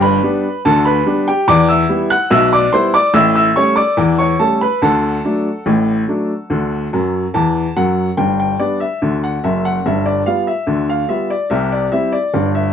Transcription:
Already playing: G1 G2
0.02 B4 B5
0.23 G3 B3 D4
0.65 D2 D3 A4 A5
0.85 B4 B5
1.06 G3 B3 D4
1.28 G4 G5
1.48 E2 E3 D5 D6
1.68 E5 E6
1.89 G3 B3 E4
2.10 F#5 F#6
2.30 B1 B2 E5 E6
2.53 D5 D6
2.73 G3 B3 E4 C5 C6
2.94 D5 D6
3.14 A1 A2 E5 E6
3.35 E5 E6
3.56 G3 A3 C#4 C#5 C#6
3.76 D5 D6
3.97 E2 E3
4.18 C#5 C#6
4.39 G3 A3 C#4 A4 A5
4.61 B4 B5
4.82 D2 D3 A4 F#5 A5
5.24 F#3 A3 D4
5.66 A1 A2
6.08 F#3 A3 D4
6.50 D2 D3
6.93 F#2 F#3
7.34 E2 E3 A5
7.76 F#2 F#3 F#5
8.17 G1 G2 G5
8.40 G5
8.59 G3 B3 D4 D5
8.80 E5
9.02 D2 D3
9.24 F#5
9.44 F#1 F#2 E5
9.65 F#5
9.86 G1 G2 E5
10.06 D5
10.26 G3 B3 F4 F5
10.47 E5
10.67 D2 D3
10.89 F5
11.09 G3 B3 F4 E5
11.30 D5
11.50 C2 C3 E5
11.72 D5
11.92 G3 C4 E4 E5
12.12 D5
12.34 G1 G2
12.55 E5

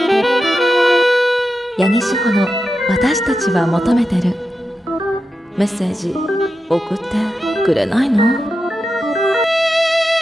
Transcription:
Already playing: F4
0.11 A3
0.23 C4
0.43 E4
0.55 F4
1.82 E5
2.01 G4
2.15 A#4
2.33 D5
2.47 E5
2.66 D5
2.78 C5
2.96 B4
3.10 A#4
3.29 A4
3.41 G4
3.60 F4
3.73 E4
3.92 A#3
4.87 E4
5.00 G4
6.15 D#4
6.28 G4
7.43 E4
7.56 G4
8.18 A#4
8.38 D4
8.51 F4
8.70 A4
8.84 A#4
9.02 D4
9.15 G4
9.34 A#4

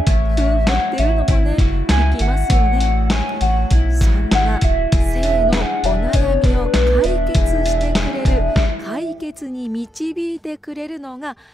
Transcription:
Already playing: E3 D4 G#4
0.07 A1 A3 C#5 E5, kick, closed hi-hat
0.37 F#4, closed hi-hat
0.67 C#5 F#5, snare, closed hi-hat
0.98 A1 F#4 E5, closed hi-hat
1.28 G#1 E4, kick, closed hi-hat
1.58 F#1 F#4, kick, snare, closed hi-hat
1.89 C#2 E4 G#5, snare, closed hi-hat
2.19 G#1 F#4 F#5, closed hi-hat
2.50 A1 A3 C#5 F#5, kick, closed hi-hat
2.80 F#4, closed hi-hat
3.10 C#5 G#5, snare, closed hi-hat
3.41 A1 F#4 F#5, closed hi-hat
3.71 B1 E4, kick, closed hi-hat
4.01 A1 F#4, kick, snare, closed hi-hat
4.31 G#1 E4 F#5, snare, closed hi-hat
4.61 D#1 F#4 E5, kick, closed hi-hat
4.92 E1 E3 G#4 E5, kick, closed hi-hat
5.23 D4, closed hi-hat
5.53 G#4 F#5, snare, closed hi-hat
5.83 E1 D4 E5, closed hi-hat
6.13 F#1 B3 C#5, kick, closed hi-hat
6.44 E1 D4 B4, kick, snare, closed hi-hat
6.74 B1 B3, snare, closed hi-hat
7.04 D#1 D4 E5, closed hi-hat
7.35 E1 E3 G#4, kick, closed hi-hat
7.66 D4, closed hi-hat
7.81 closed hi-hat
7.95 G#4, snare, closed hi-hat
8.25 E1 D4, kick, closed hi-hat
8.56 kick, snare

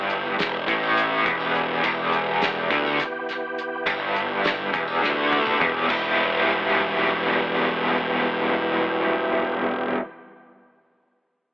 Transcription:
Already playing: G1 G2 E3 B3 G4
0.10 closed hi-hat
0.25 tambourine
0.38 E1 E2, snare, closed hi-hat, tambourine
0.68 A1 A2, kick, closed hi-hat, tambourine
0.83 tambourine
0.97 closed hi-hat
1.25 E1 E2, kick, closed hi-hat
1.41 tambourine
1.55 closed hi-hat
1.83 E1 E2, kick, closed hi-hat, tambourine
2.13 closed hi-hat
2.28 tambourine
2.42 snare, closed hi-hat, tambourine
2.57 tambourine
2.70 D2 D3, kick, closed hi-hat, tambourine
2.86 tambourine
3.00 snare, closed hi-hat
3.29 snare, closed hi-hat
3.58 closed hi-hat
3.86 G1 G2, kick, closed hi-hat, tambourine
4.01 tambourine
4.16 closed hi-hat
4.44 snare, closed hi-hat, tambourine
4.59 tambourine
4.73 E1 E2, kick, closed hi-hat
4.88 tambourine
5.02 D2 D3, snare
5.33 high tom
5.45 mid tom, tambourine
5.59 E1 E2, mid tom
5.87 E1 E2 B2 E3 G3 B3 E4 G4, kick, crash, tambourine

